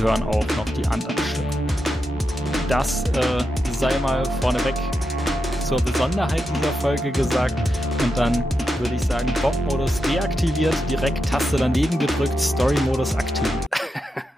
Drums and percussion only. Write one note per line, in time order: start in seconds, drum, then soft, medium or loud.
0.07 snare medium
0.16 closed hi-hat medium
0.16 cabasa soft
0.33 kick loud
0.33 closed hi-hat medium
0.41 snare soft
0.41 cabasa medium
0.50 snare loud
0.50 closed hi-hat medium
0.50 cabasa soft
0.58 kick medium
0.67 snare soft
0.67 closed hi-hat medium
0.84 kick loud
0.84 closed hi-hat medium
0.84 cabasa soft
0.92 snare medium
0.92 snare soft
0.92 cabasa medium
1.01 closed hi-hat medium
1.09 snare medium
1.18 snare loud
1.18 closed hi-hat medium
1.18 cabasa soft
1.35 closed hi-hat medium
1.35 open hi-hat medium
1.35 cabasa soft
1.52 closed hi-hat medium
1.52 cabasa soft
1.69 kick loud
1.69 snare soft
1.69 closed hi-hat medium
1.69 cabasa soft
1.77 snare soft
1.77 cabasa medium
1.86 snare loud
1.86 closed hi-hat medium
1.86 cabasa soft
1.95 kick medium
2.03 closed hi-hat medium
2.03 cabasa soft
2.20 kick loud
2.20 closed hi-hat medium
2.20 cabasa medium
2.29 snare soft
2.29 cabasa medium
2.37 closed hi-hat medium
2.46 snare medium
2.54 snare loud
2.54 closed hi-hat medium
2.54 cabasa medium
2.71 closed hi-hat medium
2.71 cabasa soft
2.80 snare medium
2.88 closed hi-hat medium
2.88 cabasa medium
3.05 kick loud
3.05 closed hi-hat medium
3.14 snare soft
3.14 cabasa medium
3.22 snare loud
3.22 closed hi-hat medium
3.22 cabasa soft
3.31 kick medium
3.39 snare soft
3.39 closed hi-hat medium
3.56 kick loud
3.56 closed hi-hat medium
3.56 cabasa medium
3.65 snare medium
3.65 snare soft
3.65 cabasa medium
3.74 closed hi-hat medium
3.82 snare medium
3.91 snare loud
3.91 closed hi-hat medium
3.91 cabasa medium
4.08 closed hi-hat medium
4.08 open hi-hat medium
4.08 cabasa soft
4.25 closed hi-hat medium
4.25 cabasa medium
4.42 kick loud
4.42 snare soft
4.42 closed hi-hat medium
4.50 snare soft
4.50 cabasa medium
4.59 snare loud
4.59 closed hi-hat medium
4.59 cabasa medium
4.76 closed hi-hat medium
4.93 kick loud
4.93 closed hi-hat medium
4.93 cabasa medium
5.01 snare soft
5.01 cabasa medium
5.10 closed hi-hat medium
5.18 snare medium
5.27 snare loud
5.27 closed hi-hat medium
5.27 cabasa medium
5.44 snare loud
5.44 closed hi-hat medium
5.44 cabasa soft
5.53 snare loud
5.53 closed hi-hat medium
5.61 closed hi-hat medium
5.61 cabasa medium
5.78 kick loud
5.78 closed hi-hat medium
5.87 snare soft
5.87 cabasa medium
5.95 snare loud
5.95 closed hi-hat medium
5.95 cabasa medium
6.04 kick medium
6.12 closed hi-hat loud
6.29 kick loud
6.29 closed hi-hat medium
6.29 cabasa medium
6.38 snare loud
6.38 snare soft
6.38 closed hi-hat medium
6.38 cabasa medium
6.46 closed hi-hat medium
6.46 cabasa soft
6.55 snare medium
6.55 closed hi-hat medium
6.63 snare loud
6.63 closed hi-hat medium
6.63 cabasa medium
6.80 closed hi-hat medium
6.80 open hi-hat medium
6.80 cabasa soft
6.97 closed hi-hat medium
6.97 cabasa medium
7.14 kick loud
7.14 snare loud
7.14 snare soft
7.14 closed hi-hat medium
7.14 closed hi-hat loud
7.14 high tom medium
7.14 cabasa soft
7.23 high tom medium
7.23 cabasa medium
7.32 snare loud
7.32 closed hi-hat medium
7.32 mid tom medium
7.32 cabasa medium
7.40 kick medium
7.40 mid tom medium
7.49 closed hi-hat loud
7.49 cabasa soft
7.57 snare soft
7.57 mid tom medium
7.66 kick loud
7.66 closed hi-hat medium
7.66 cabasa medium
7.74 snare soft
7.74 cabasa medium
7.83 closed hi-hat loud
7.83 closed hi-hat medium
7.91 snare medium
8.00 snare loud
8.00 closed hi-hat medium
8.00 cabasa medium
8.17 closed hi-hat medium
8.17 closed hi-hat loud
8.17 cabasa soft
8.25 snare medium
8.34 closed hi-hat medium
8.34 cabasa medium
8.51 kick loud
8.51 closed hi-hat loud
8.51 closed hi-hat medium
8.59 snare medium
8.59 cabasa medium
8.68 snare loud
8.68 closed hi-hat medium
8.68 cabasa soft
8.76 kick medium
8.85 snare soft
8.85 closed hi-hat medium
8.85 closed hi-hat loud
9.02 kick loud
9.02 closed hi-hat medium
9.02 cabasa soft
9.11 snare medium
9.11 snare soft
9.11 cabasa medium
9.19 closed hi-hat medium
9.28 snare medium
9.36 snare loud
9.36 closed hi-hat medium
9.36 cabasa soft
9.53 closed hi-hat medium
9.53 open hi-hat medium
9.53 cabasa soft
9.70 closed hi-hat medium
9.70 cabasa soft
9.87 kick loud
9.87 snare soft
9.87 closed hi-hat medium
9.96 snare soft
9.96 cabasa medium
10.04 snare loud
10.04 closed hi-hat medium
10.04 cabasa soft
10.21 closed hi-hat medium
10.21 closed hi-hat loud
10.38 kick loud
10.38 closed hi-hat medium
10.38 cabasa soft
10.47 snare soft
10.47 cabasa medium
10.55 closed hi-hat medium
10.64 snare medium
10.72 snare loud
10.72 closed hi-hat medium
10.72 cabasa soft
10.89 closed hi-hat medium
10.89 cabasa soft
10.98 snare medium
11.06 closed hi-hat medium
11.06 cabasa soft
11.23 kick loud
11.23 closed hi-hat medium
11.32 snare soft
11.32 cabasa medium
11.40 snare loud
11.40 closed hi-hat medium
11.40 cabasa soft
11.49 kick medium
11.58 snare soft
11.58 closed hi-hat medium
11.75 kick loud
11.75 closed hi-hat medium
11.75 cabasa soft
11.83 snare medium
11.83 snare soft
11.83 cabasa medium
11.92 closed hi-hat medium
12.00 snare medium
12.09 snare loud
12.09 closed hi-hat medium
12.09 cabasa soft
12.26 closed hi-hat medium
12.26 open hi-hat medium
12.26 cabasa soft
12.43 closed hi-hat medium
12.43 cabasa soft
12.60 kick loud
12.60 snare soft
12.60 closed hi-hat medium
12.60 cabasa soft
12.68 snare soft
12.68 cabasa medium
12.77 snare loud
12.77 closed hi-hat medium
12.77 cabasa soft
12.85 kick medium
12.94 closed hi-hat medium
12.94 cabasa soft
13.11 kick loud
13.11 closed hi-hat medium
13.11 cabasa soft
13.20 snare soft
13.20 cabasa medium
13.28 closed hi-hat medium
13.37 snare medium
13.45 snare loud
13.45 closed hi-hat medium
13.45 cabasa medium
13.62 closed hi-hat medium
13.62 cabasa soft